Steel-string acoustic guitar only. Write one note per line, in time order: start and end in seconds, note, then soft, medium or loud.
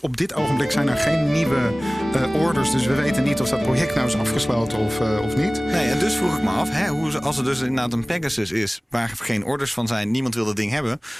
0.36 0.55 D2 medium
0.36 0.55 A2 medium
0.36 0.53 D3 medium
0.36 0.54 A3 medium
0.36 0.56 D4 medium
0.36 0.56 F#4 medium
0.54 0.71 D3 medium
0.54 0.73 A3 medium
0.54 0.74 D4 medium
0.54 0.74 F#4 medium
0.72 0.90 D3 medium
0.72 0.91 A3 medium
0.72 0.91 D4 medium
0.72 0.92 F#4 medium
0.90 1.09 D2 medium
0.90 1.09 A2 medium
0.90 1.07 D3 medium
0.90 1.08 A3 medium
0.90 1.09 D4 medium
0.90 1.10 F#4 medium
1.08 1.25 D3 medium
1.08 1.26 A3 medium
1.08 1.27 D4 medium
1.08 1.28 F#4 medium
1.26 1.44 D3 medium
1.26 1.45 A3 medium
1.26 1.45 D4 medium
1.26 1.46 F#4 medium
1.44 1.61 E3 medium
1.44 1.62 G3 medium
1.44 1.63 B3 medium
1.44 1.64 G4 medium
1.62 1.80 E3 soft
1.62 1.81 G3 medium
1.62 1.82 B3 medium
1.62 1.82 G4 medium
1.81 1.97 E3 medium
1.81 1.98 G3 medium
1.81 1.99 B3 medium
1.81 1.99 G4 medium
1.98 2.15 E3 medium
1.98 2.16 G3 medium
1.98 2.17 B3 medium
1.98 2.18 G4 medium
2.16 2.33 E3 medium
2.16 2.34 G3 medium
2.16 2.35 B3 medium
2.16 2.36 G4 medium
2.34 2.52 E3 medium
2.34 2.51 G3 medium
2.34 2.53 B3 medium
2.34 2.54 G4 medium
2.52 2.69 G3 medium
2.52 2.71 A3 medium
2.52 2.71 B3 medium
2.52 2.72 D4 medium
2.70 2.87 G3 soft
2.70 2.88 A3 medium
2.70 2.89 B3 medium
2.70 2.90 D4 medium
2.88 3.05 G3 medium
2.88 3.06 A3 medium
2.88 3.06 B3 medium
2.88 3.07 D4 medium
3.06 3.22 G3 medium
3.06 3.24 A3 medium
3.06 3.25 B3 medium
3.06 3.25 D4 medium
3.24 3.40 G3 medium
3.24 3.41 A3 medium
3.24 3.42 B3 medium
3.24 3.43 D4 medium
3.41 3.60 G3 medium
3.41 3.59 A3 medium
3.41 3.61 B3 medium
3.41 3.60 D4 medium
3.59 3.78 D2 medium
3.59 3.78 A2 medium
3.59 3.76 D3 medium
3.59 3.77 A3 medium
3.59 3.78 D4 medium
3.59 3.79 F#4 medium
3.77 3.94 D3 medium
3.77 3.95 A3 medium
3.77 3.96 D4 medium
3.77 3.97 F#4 medium
3.95 4.13 D3 medium
3.95 4.13 A3 medium
3.95 4.14 D4 medium
3.95 4.15 F#4 medium
4.13 4.32 D2 medium
4.13 4.32 A2 medium
4.13 4.30 D3 medium
4.13 4.31 A3 medium
4.13 4.32 D4 medium
4.13 4.33 F#4 medium
4.31 4.48 D3 medium
4.31 4.49 A3 medium
4.31 4.50 D4 medium
4.31 4.51 F#4 medium
4.49 4.68 D3 medium
4.49 4.68 A3 medium
4.49 4.69 D4 medium
4.49 4.69 F#4 medium
4.63 8.31 D2 medium
4.68 8.33 A2 medium
4.68 8.35 D3 medium
4.74 8.36 A3 medium
4.74 8.38 D4 medium
4.80 8.39 F#4 medium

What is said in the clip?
Op dit ogenblik zijn er geen nieuwe orders, dus we weten niet of dat project nou is afgesloten of, of niet. Nee, en dus vroeg ik me af, hè, hoe, als er dus inderdaad een Pegasus is, waar geen orders van zijn, niemand wil dat ding hebben,